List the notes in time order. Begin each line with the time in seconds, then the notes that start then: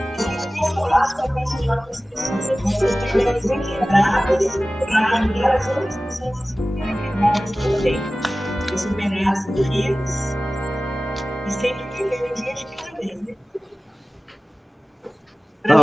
Already playing: D#2 C4 D#4 G#4 C5 G5
0.16 F3 B3 D#4 F4 G4 A#4 B4 F5
0.26 G2
0.60 F2 F3 B3 D#4 G4
0.93 D#2
1.26 C#2
1.49 D#3 C4 D4 A#4
1.59 C2
1.80 muted upright bass stroke
1.92 G#1
2.13 D#3 G3 A#3 C4 D#4 G4 A#4 C5 D5, muted upright bass stroke
2.24 A#1
2.58 G#1
2.79 A#3 D4 E4 G4 A#4 D5 G5
2.91 G1
3.11 G3 A#3 D4 E4 G4 A#4 E5
3.25 A#1 G3 A#3 D4 E4 G4 A#4 E5
3.45 E3 G3 A3 C#4 E4 G4 C#5
3.58 A1
3.79 muted upright bass stroke
3.90 C#2 E3 A3 C#4 F#4
4.01 A1
4.12 G1 G3 C#4 E4 G4 A4 E5
4.23 D2 F3 G#3 C4 D4 F4 C5
4.43 G3 A#3 C4 D#4 A#4
4.55 D#2 C3 F3 G#3 C4 G#4
4.59 D4
4.89 F2 G#2 C3 G3 C4 D4 G4
5.23 D2 C3 F3 G#3 C4 D4 G#4
5.57 G2 D3 F3 G3 B3 D4 F4 B4
5.80 F3 B3 D4 F4 G4 D5
5.90 D#2
6.23 B1
6.57 G1 D3 F3 G3 B3 F4
6.79 C4 D#4 F4 G#4 D#5
6.90 G#1 F3 G#3 C4 D4 F4 C5
7.12 C3 F3 G#3 A#3 D4 F4 A#4
7.23 A#1
7.55 C2 C3 F3 G#3 C4 D4 G#4
7.67 G#1
7.77 F1 D3 F3 G#3 C4 F4
7.88 D2 F3 G#3 C4 D4 F4 C5
8.08 D3 F3 G3 B3 D4 F4 B4
8.23 G2
8.45 D3 F3 G3 B3 F4
8.57 D#2
8.90 F2
9.23 G2
9.47 D3 G3 A#3 C4 D4
9.56 C2 C3 G3 A#3 C4 D#4 A#4 D#5 G5 C6
9.60 D#4
9.91 G4
9.99 C5
10.06 D#5
10.16 G5
10.26 C6
10.37 D#6
10.48 G6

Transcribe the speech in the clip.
a gente tem espaço para continuar com as pessoas. Nós nos tornamos inquebráveis para ajudar as outras pessoas a serem inquebráveis também. A superar os desafios e sempre viver um dia de cada vez. Né? Tá